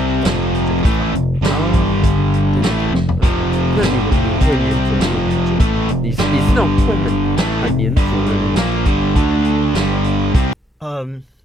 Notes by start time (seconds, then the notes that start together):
Already playing: C2 C3 G3 C4
0.25 F1 F2 C3 F3, snare, closed hi-hat, tambourine
0.55 closed hi-hat
0.84 A1 A2 E3 A3, kick, closed hi-hat
1.13 F1 F2 C3, closed hi-hat
1.41 G1 G2 D3 G3, closed hi-hat, tambourine
1.46 snare
1.73 kick, closed hi-hat
2.03 kick, closed hi-hat
2.34 closed hi-hat
2.61 A1 A2 E3 A3, closed hi-hat, tambourine
2.65 snare
2.90 F1 F2 C3
2.94 snare
3.09 floor tom
3.23 F1 F2 C3 F3, kick, closed hi-hat
3.53 closed hi-hat
3.81 G1 G2 D3 G3, snare, closed hi-hat, tambourine
4.11 F1 F2 C3 F3, kick, closed hi-hat
4.41 C2 C3 G3 C4, kick, closed hi-hat
4.71 closed hi-hat
5.00 F1 F2 C3 F3, snare, closed hi-hat, tambourine
5.31 closed hi-hat
5.59 A1 A2 E3 A3, kick, closed hi-hat
5.89 F1 F2 C3, closed hi-hat
6.19 G1 G2 D3 G3, snare, closed hi-hat, tambourine
6.48 kick, closed hi-hat
6.78 kick, closed hi-hat
7.08 closed hi-hat
7.37 A1 A2 E3 A3, snare, closed hi-hat, tambourine
7.67 F1 F2 C3, closed hi-hat
7.96 G1 G2 D3 G3, kick, closed hi-hat
8.26 closed hi-hat
8.55 A#1 A#2 F3 A#3, snare, closed hi-hat, tambourine
8.85 G1 G2 D3 G3, kick, closed hi-hat
9.15 D2 D3 A3 D4, kick, closed hi-hat
9.45 closed hi-hat
9.74 G1 G2 D3 G3, snare, closed hi-hat, tambourine
10.04 closed hi-hat
10.34 C2 C3 G3 C4, kick, closed hi-hat